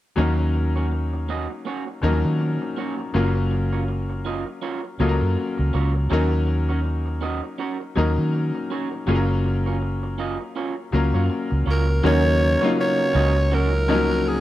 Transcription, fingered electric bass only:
0, 0, Header, 1, 2, 480
1, 0, Start_track
1, 0, Tempo, 741656
1, 111, Time_signature, 4, 2, 24, 8
1, 9320, End_track
2, 0, Start_track
2, 0, Title_t, "Fingered electric bass"
2, 0, Program_c, 0, 33
2, 113, Note_on_c, 0, 39, 94
2, 946, Note_off_c, 0, 39, 0
2, 1313, Note_on_c, 0, 39, 75
2, 1435, Note_off_c, 0, 39, 0
2, 1455, Note_on_c, 0, 51, 82
2, 1664, Note_off_c, 0, 51, 0
2, 2036, Note_on_c, 0, 30, 86
2, 2868, Note_off_c, 0, 30, 0
2, 3234, Note_on_c, 0, 37, 73
2, 3356, Note_off_c, 0, 37, 0
2, 3375, Note_on_c, 0, 42, 91
2, 3463, Note_off_c, 0, 42, 0
2, 3619, Note_on_c, 0, 37, 73
2, 3705, Note_off_c, 0, 37, 0
2, 3718, Note_on_c, 0, 37, 87
2, 3928, Note_off_c, 0, 37, 0
2, 3957, Note_on_c, 0, 39, 100
2, 4789, Note_off_c, 0, 39, 0
2, 5159, Note_on_c, 0, 39, 76
2, 5280, Note_off_c, 0, 39, 0
2, 5294, Note_on_c, 0, 51, 87
2, 5505, Note_off_c, 0, 51, 0
2, 5875, Note_on_c, 0, 30, 85
2, 6708, Note_off_c, 0, 30, 0
2, 7074, Note_on_c, 0, 37, 77
2, 7196, Note_off_c, 0, 37, 0
2, 7211, Note_on_c, 0, 42, 85
2, 7300, Note_off_c, 0, 42, 0
2, 7454, Note_on_c, 0, 37, 69
2, 7542, Note_off_c, 0, 37, 0
2, 7550, Note_on_c, 0, 37, 82
2, 7762, Note_off_c, 0, 37, 0
2, 7791, Note_on_c, 0, 39, 105
2, 8124, Note_off_c, 0, 39, 0
2, 8511, Note_on_c, 0, 37, 93
2, 9320, Note_off_c, 0, 37, 0
2, 9320, End_track
0, 0, End_of_file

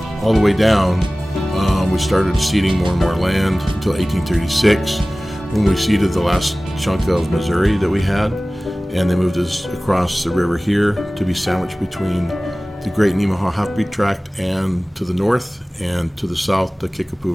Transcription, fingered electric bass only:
0, 0, Header, 1, 2, 480
1, 0, Start_track
1, 0, Key_signature, 2, "major"
1, 0, Tempo, 664452
1, 256, Time_signature, 4, 2, 24, 8
1, 10070, End_track
2, 0, Start_track
2, 0, Title_t, "Fingered electric bass"
2, 0, Program_c, 0, 33
2, 0, Note_on_c, 0, 40, 89
2, 227, Note_off_c, 0, 40, 0
2, 257, Note_on_c, 0, 38, 104
2, 591, Note_off_c, 0, 38, 0
2, 616, Note_on_c, 0, 42, 91
2, 727, Note_off_c, 0, 42, 0
2, 735, Note_on_c, 0, 38, 100
2, 1185, Note_off_c, 0, 38, 0
2, 1216, Note_on_c, 0, 38, 109
2, 1665, Note_off_c, 0, 38, 0
2, 1694, Note_on_c, 0, 38, 96
2, 1916, Note_off_c, 0, 38, 0
2, 1936, Note_on_c, 0, 37, 88
2, 2157, Note_off_c, 0, 37, 0
2, 2173, Note_on_c, 0, 38, 96
2, 2507, Note_off_c, 0, 38, 0
2, 2534, Note_on_c, 0, 38, 85
2, 2644, Note_off_c, 0, 38, 0
2, 2654, Note_on_c, 0, 38, 91
2, 3103, Note_off_c, 0, 38, 0
2, 3134, Note_on_c, 0, 38, 88
2, 4063, Note_off_c, 0, 38, 0
2, 4093, Note_on_c, 0, 38, 92
2, 4426, Note_off_c, 0, 38, 0
2, 4450, Note_on_c, 0, 38, 73
2, 4562, Note_off_c, 0, 38, 0
2, 4572, Note_on_c, 0, 38, 90
2, 5022, Note_off_c, 0, 38, 0
2, 5053, Note_on_c, 0, 38, 91
2, 5503, Note_off_c, 0, 38, 0
2, 5530, Note_on_c, 0, 40, 67
2, 5753, Note_off_c, 0, 40, 0
2, 5769, Note_on_c, 0, 30, 84
2, 5993, Note_off_c, 0, 30, 0
2, 10070, End_track
0, 0, End_of_file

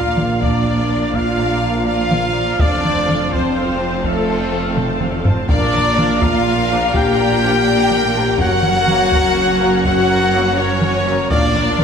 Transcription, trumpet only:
0, 0, Header, 1, 2, 480
1, 0, Start_track
1, 0, Key_signature, -2, "major"
1, 0, Tempo, 483871
1, 2579, Time_signature, 12, 3, 24, 8
1, 11743, End_track
2, 0, Start_track
2, 0, Title_t, "Trumpet"
2, 0, Program_c, 0, 56
2, 0, Note_on_c, 0, 77, 103
2, 380, Note_off_c, 0, 77, 0
2, 420, Note_on_c, 0, 74, 91
2, 1142, Note_on_c, 0, 77, 98
2, 1157, Note_off_c, 0, 74, 0
2, 1855, Note_off_c, 0, 77, 0
2, 1861, Note_on_c, 0, 77, 107
2, 2585, Note_on_c, 0, 74, 117
2, 2600, Note_off_c, 0, 77, 0
2, 3303, Note_on_c, 0, 72, 89
2, 3318, Note_off_c, 0, 74, 0
2, 4028, Note_on_c, 0, 69, 101
2, 4043, Note_off_c, 0, 72, 0
2, 5223, Note_off_c, 0, 69, 0
2, 5461, Note_on_c, 0, 74, 118
2, 6179, Note_on_c, 0, 77, 108
2, 6194, Note_off_c, 0, 74, 0
2, 6910, Note_on_c, 0, 79, 127
2, 6925, Note_off_c, 0, 77, 0
2, 8350, Note_on_c, 0, 78, 127
2, 8365, Note_off_c, 0, 79, 0
2, 9775, Note_off_c, 0, 78, 0
2, 9781, Note_on_c, 0, 78, 121
2, 10503, Note_on_c, 0, 73, 111
2, 10518, Note_off_c, 0, 78, 0
2, 11210, Note_off_c, 0, 73, 0
2, 11216, Note_on_c, 0, 74, 118
2, 11675, Note_off_c, 0, 74, 0
2, 11743, End_track
0, 0, End_of_file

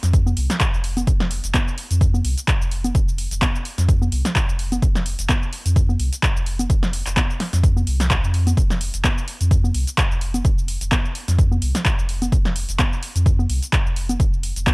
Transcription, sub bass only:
0, 0, Header, 1, 2, 480
1, 0, Start_track
1, 0, Tempo, 468750
1, 1099, Time_signature, 4, 2, 24, 8
1, 15093, End_track
2, 0, Start_track
2, 0, Title_t, "Sub bass"
2, 0, Program_c, 0, 38
2, 32, Note_on_c, 0, 41, 85
2, 343, Note_off_c, 0, 41, 0
2, 380, Note_on_c, 0, 36, 96
2, 484, Note_off_c, 0, 36, 0
2, 753, Note_on_c, 0, 29, 86
2, 1063, Note_off_c, 0, 29, 0
2, 1099, Note_on_c, 0, 29, 102
2, 1427, Note_off_c, 0, 29, 0
2, 1472, Note_on_c, 0, 29, 86
2, 1556, Note_off_c, 0, 29, 0
2, 1952, Note_on_c, 0, 41, 83
2, 2263, Note_off_c, 0, 41, 0
2, 2299, Note_on_c, 0, 36, 97
2, 2403, Note_off_c, 0, 36, 0
2, 2672, Note_on_c, 0, 29, 84
2, 2982, Note_off_c, 0, 29, 0
2, 3019, Note_on_c, 0, 29, 105
2, 3347, Note_off_c, 0, 29, 0
2, 3391, Note_on_c, 0, 29, 88
2, 3476, Note_off_c, 0, 29, 0
2, 3871, Note_on_c, 0, 41, 86
2, 4182, Note_off_c, 0, 41, 0
2, 4219, Note_on_c, 0, 36, 98
2, 4323, Note_off_c, 0, 36, 0
2, 4592, Note_on_c, 0, 29, 80
2, 4903, Note_off_c, 0, 29, 0
2, 4940, Note_on_c, 0, 29, 104
2, 5267, Note_off_c, 0, 29, 0
2, 5312, Note_on_c, 0, 29, 88
2, 5396, Note_off_c, 0, 29, 0
2, 5791, Note_on_c, 0, 41, 83
2, 6102, Note_off_c, 0, 41, 0
2, 6138, Note_on_c, 0, 36, 93
2, 6243, Note_off_c, 0, 36, 0
2, 6512, Note_on_c, 0, 29, 82
2, 6823, Note_off_c, 0, 29, 0
2, 6859, Note_on_c, 0, 29, 104
2, 7187, Note_off_c, 0, 29, 0
2, 7233, Note_on_c, 0, 29, 85
2, 7317, Note_off_c, 0, 29, 0
2, 7712, Note_on_c, 0, 41, 84
2, 8023, Note_off_c, 0, 41, 0
2, 8060, Note_on_c, 0, 36, 99
2, 8387, Note_off_c, 0, 36, 0
2, 8432, Note_on_c, 0, 41, 83
2, 8743, Note_off_c, 0, 41, 0
2, 8778, Note_on_c, 0, 29, 106
2, 9106, Note_off_c, 0, 29, 0
2, 9152, Note_on_c, 0, 29, 82
2, 9236, Note_off_c, 0, 29, 0
2, 9633, Note_on_c, 0, 41, 83
2, 9943, Note_off_c, 0, 41, 0
2, 9979, Note_on_c, 0, 36, 93
2, 10084, Note_off_c, 0, 36, 0
2, 10351, Note_on_c, 0, 29, 83
2, 10662, Note_off_c, 0, 29, 0
2, 10698, Note_on_c, 0, 29, 105
2, 11026, Note_off_c, 0, 29, 0
2, 11071, Note_on_c, 0, 29, 86
2, 11156, Note_off_c, 0, 29, 0
2, 11551, Note_on_c, 0, 41, 89
2, 11862, Note_off_c, 0, 41, 0
2, 11899, Note_on_c, 0, 36, 96
2, 12004, Note_off_c, 0, 36, 0
2, 12272, Note_on_c, 0, 29, 80
2, 12583, Note_off_c, 0, 29, 0
2, 12618, Note_on_c, 0, 29, 108
2, 12946, Note_off_c, 0, 29, 0
2, 12991, Note_on_c, 0, 29, 88
2, 13076, Note_off_c, 0, 29, 0
2, 13470, Note_on_c, 0, 41, 92
2, 13782, Note_off_c, 0, 41, 0
2, 13817, Note_on_c, 0, 36, 92
2, 13923, Note_off_c, 0, 36, 0
2, 14190, Note_on_c, 0, 29, 82
2, 14502, Note_off_c, 0, 29, 0
2, 14538, Note_on_c, 0, 29, 100
2, 14866, Note_off_c, 0, 29, 0
2, 14912, Note_on_c, 0, 29, 83
2, 14996, Note_off_c, 0, 29, 0
2, 15093, End_track
0, 0, End_of_file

